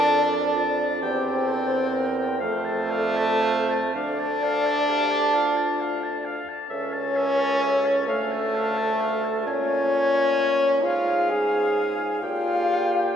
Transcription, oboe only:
0.08 A5
0.31 A5
0.56 A5
0.80 A5
1.02 G5
1.25 G5
1.49 G5
1.71 G5
1.94 G5
2.17 G5
2.40 F5
2.64 A5
2.90 F5
3.16 A5
3.43 F5
3.70 A5
3.95 F5
4.19 A5
4.43 F5
4.66 A5
4.90 F5
5.11 A5
5.34 F5
5.57 A5
5.81 F5
6.03 A5
6.25 F5
6.49 A5
6.70 E5
6.93 A5
7.16 E5
7.39 A5
7.62 E5
7.86 A5
8.08 F5
8.32 A5
8.55 F5
8.78 A5
9.01 F5
9.25 A5
9.47 G#5
10.84 F5
12.23 G5

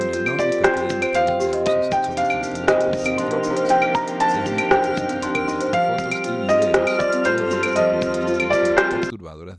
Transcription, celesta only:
Already playing: C4 A4 C5 G5 C6
0.64 G5
1.02 C5
1.15 C5
1.28 G5
1.40 G4
1.53 D#5
1.67 C5
2.67 C5
3.06 C4
3.18 C6
3.31 A#4
3.43 C6
3.56 C5
3.69 C5
4.71 C5
5.09 C4
5.23 C6
5.34 A#4
5.48 C6
5.61 C5
6.75 C5
7.14 C4
7.26 C6
7.40 A4
7.53 C6
7.66 C5
7.77 C5
8.79 C5

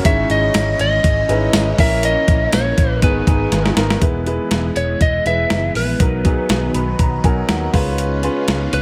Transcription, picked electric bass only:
0.05 G#1
0.30 G#1
0.55 G#1
0.80 G#1
1.04 G#1
1.29 G#1
1.54 G#1
1.79 A#1
2.28 A#1
2.53 A#1
2.78 A#1
3.02 G#1
3.27 G#1
3.52 G#1
3.77 G#1
4.02 E1
4.51 E1
4.76 E1
5.01 E1
5.26 E1
5.51 F#1
5.75 A#1
6.00 B1
6.50 B1
6.75 B1
6.99 B1
7.24 B1
7.49 D#2
7.74 C#2
8.48 C#2
8.73 C#2

